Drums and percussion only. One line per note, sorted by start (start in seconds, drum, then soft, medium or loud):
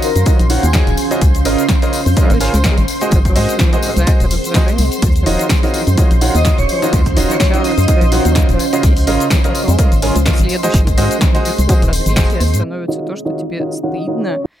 0.02 open hi-hat medium
0.02 tambourine loud
0.15 closed hi-hat soft
0.15 tambourine soft
0.15 shaker medium
0.26 kick loud
0.26 closed hi-hat medium
0.26 tambourine medium
0.26 shaker medium
0.39 closed hi-hat soft
0.39 tambourine soft
0.39 shaker soft
0.50 open hi-hat loud
0.50 tambourine loud
0.63 closed hi-hat soft
0.63 tambourine soft
0.63 shaker medium
0.73 kick loud
0.73 snare loud
0.73 closed hi-hat medium
0.73 tambourine soft
0.73 shaker medium
0.87 closed hi-hat soft
0.87 tambourine soft
0.87 shaker soft
0.97 open hi-hat loud
0.97 tambourine loud
1.11 closed hi-hat soft
1.11 tambourine soft
1.11 shaker medium
1.21 kick loud
1.21 closed hi-hat medium
1.21 tambourine medium
1.21 shaker medium
1.34 closed hi-hat soft
1.34 tambourine soft
1.34 shaker soft
1.45 open hi-hat loud
1.45 tambourine loud
1.58 closed hi-hat soft
1.58 tambourine soft
1.58 shaker medium
1.69 kick loud
1.69 snare loud
1.69 closed hi-hat medium
1.69 tambourine medium
1.69 shaker medium
1.82 closed hi-hat soft
1.82 tambourine soft
1.82 shaker soft
1.93 open hi-hat medium
1.93 tambourine loud
2.06 closed hi-hat soft
2.06 tambourine soft
2.06 shaker medium
2.16 kick loud
2.16 closed hi-hat medium
2.16 tambourine medium
2.16 shaker medium
2.30 closed hi-hat soft
2.30 tambourine soft
2.30 shaker soft
2.40 open hi-hat loud
2.40 tambourine loud
2.54 closed hi-hat soft
2.54 tambourine soft
2.54 shaker medium
2.64 kick loud
2.64 snare loud
2.64 closed hi-hat medium
2.64 tambourine medium
2.64 shaker medium
2.77 closed hi-hat soft
2.77 tambourine soft
2.77 shaker soft
2.88 open hi-hat loud
2.88 tambourine loud
3.01 closed hi-hat soft
3.01 tambourine soft
3.01 shaker medium
3.11 kick loud
3.11 closed hi-hat medium
3.11 tambourine medium
3.11 shaker medium
3.25 kick medium
3.25 closed hi-hat soft
3.25 tambourine soft
3.25 shaker soft
3.36 open hi-hat loud
3.36 tambourine loud
3.49 closed hi-hat soft
3.49 tambourine soft
3.49 shaker medium
3.59 kick loud
3.59 snare loud
3.59 closed hi-hat medium
3.59 tambourine soft
3.59 shaker medium
3.73 closed hi-hat soft
3.73 tambourine soft
3.73 shaker soft
3.82 open hi-hat medium
3.82 tambourine loud
3.96 closed hi-hat soft
3.96 tambourine soft
3.96 shaker medium
4.07 kick loud
4.07 closed hi-hat medium
4.07 tambourine medium
4.07 shaker medium
4.20 closed hi-hat soft
4.20 tambourine soft
4.20 shaker soft
4.31 open hi-hat loud
4.31 tambourine medium
4.44 closed hi-hat soft
4.44 tambourine soft
4.44 shaker medium
4.54 kick loud
4.54 snare loud
4.54 closed hi-hat medium
4.54 tambourine medium
4.54 shaker medium
4.68 closed hi-hat soft
4.68 tambourine soft
4.68 shaker soft
4.78 open hi-hat loud
4.78 tambourine medium
4.91 closed hi-hat soft
4.91 tambourine soft
4.91 shaker medium
5.02 kick loud
5.02 closed hi-hat medium
5.02 tambourine soft
5.02 shaker medium
5.16 closed hi-hat soft
5.16 tambourine soft
5.16 shaker soft
5.26 open hi-hat loud
5.26 tambourine medium
5.39 closed hi-hat soft
5.39 tambourine soft
5.39 shaker medium
5.49 kick loud
5.49 snare loud
5.49 closed hi-hat medium
5.49 tambourine medium
5.49 shaker medium
5.63 closed hi-hat soft
5.63 tambourine soft
5.63 shaker soft
5.74 open hi-hat medium
5.74 tambourine medium
5.87 closed hi-hat soft
5.87 tambourine soft
5.87 shaker medium
5.97 kick loud
5.97 closed hi-hat medium
5.97 tambourine medium
5.97 shaker medium
6.11 closed hi-hat soft
6.11 tambourine soft
6.11 shaker soft
6.21 open hi-hat loud
6.21 tambourine loud
6.35 closed hi-hat soft
6.35 tambourine soft
6.35 shaker medium
6.45 kick loud
6.45 snare loud
6.45 closed hi-hat medium
6.45 tambourine medium
6.45 shaker medium
6.58 closed hi-hat soft
6.58 tambourine soft
6.58 shaker soft
6.69 open hi-hat medium
6.69 tambourine medium
6.82 closed hi-hat soft
6.82 tambourine soft
6.82 shaker medium
6.93 kick loud
6.93 closed hi-hat medium
6.93 tambourine soft
6.93 shaker medium
7.06 kick medium
7.06 closed hi-hat soft
7.06 tambourine soft
7.06 shaker soft
7.17 open hi-hat loud
7.17 tambourine medium
7.30 closed hi-hat soft
7.30 tambourine soft
7.30 shaker medium
7.40 kick loud
7.40 snare loud
7.40 closed hi-hat medium
7.40 tambourine soft
7.40 shaker medium
7.54 closed hi-hat soft
7.54 tambourine soft
7.54 shaker soft
7.64 open hi-hat medium
7.64 tambourine medium
7.78 closed hi-hat soft
7.78 tambourine soft
7.78 shaker medium
7.88 kick loud
7.88 closed hi-hat medium
7.88 tambourine soft
7.88 shaker medium
8.01 closed hi-hat soft
8.01 tambourine soft
8.01 shaker soft
8.12 open hi-hat loud
8.12 tambourine medium
8.25 closed hi-hat soft
8.25 tambourine soft
8.25 shaker medium
8.35 kick loud
8.35 snare loud
8.35 closed hi-hat medium
8.35 tambourine soft
8.35 shaker medium
8.49 closed hi-hat soft
8.49 tambourine soft
8.49 shaker soft
8.59 open hi-hat medium
8.59 tambourine loud
8.73 closed hi-hat soft
8.73 tambourine soft
8.73 shaker medium
8.83 kick loud
8.83 closed hi-hat loud
8.83 tambourine medium
8.83 shaker medium
8.97 closed hi-hat soft
8.97 tambourine soft
8.97 shaker soft
9.07 open hi-hat loud
9.07 tambourine medium
9.20 closed hi-hat soft
9.20 tambourine soft
9.20 shaker medium
9.30 kick loud
9.30 snare loud
9.30 closed hi-hat medium
9.30 tambourine soft
9.30 shaker medium
9.44 closed hi-hat soft
9.44 tambourine soft
9.44 shaker soft
9.55 open hi-hat medium
9.55 tambourine medium
9.68 closed hi-hat soft
9.68 tambourine soft
9.68 shaker medium
9.79 kick loud
9.79 closed hi-hat medium
9.79 tambourine medium
9.79 shaker medium
9.92 closed hi-hat soft
9.92 tambourine soft
9.92 shaker soft
10.02 open hi-hat loud
10.02 tambourine medium
10.16 closed hi-hat soft
10.16 tambourine soft
10.16 shaker medium
10.26 kick loud
10.26 snare loud
10.26 closed hi-hat loud
10.26 tambourine soft
10.26 shaker medium
10.39 closed hi-hat soft
10.39 tambourine soft
10.39 shaker soft
10.49 open hi-hat medium
10.49 tambourine medium
10.63 closed hi-hat soft
10.63 tambourine soft
10.63 shaker medium
10.74 kick loud
10.74 closed hi-hat loud
10.74 tambourine medium
10.74 shaker medium
10.87 kick medium
10.87 closed hi-hat soft
10.87 tambourine soft
10.87 shaker soft
10.98 open hi-hat loud
10.98 tambourine medium
11.11 closed hi-hat soft
11.11 tambourine soft
11.11 shaker medium
11.21 kick loud
11.21 snare loud
11.21 closed hi-hat loud
11.21 tambourine soft
11.21 shaker medium
11.34 closed hi-hat soft
11.34 tambourine soft
11.34 shaker soft
11.45 open hi-hat medium
11.45 tambourine medium
11.58 closed hi-hat soft
11.58 tambourine soft
11.58 shaker medium
11.69 kick loud
11.69 closed hi-hat loud
11.69 tambourine medium
11.69 shaker medium
11.82 closed hi-hat soft
11.82 tambourine soft
11.82 shaker soft
11.93 open hi-hat loud
11.93 tambourine medium
12.06 closed hi-hat soft
12.06 tambourine soft
12.06 shaker medium
12.16 kick loud
12.16 snare loud
12.16 closed hi-hat medium
12.16 tambourine medium
12.16 shaker medium
12.30 closed hi-hat soft
12.30 tambourine soft
12.30 shaker soft
12.40 open hi-hat medium
12.40 tambourine medium
12.53 closed hi-hat soft
12.53 tambourine soft
12.53 shaker medium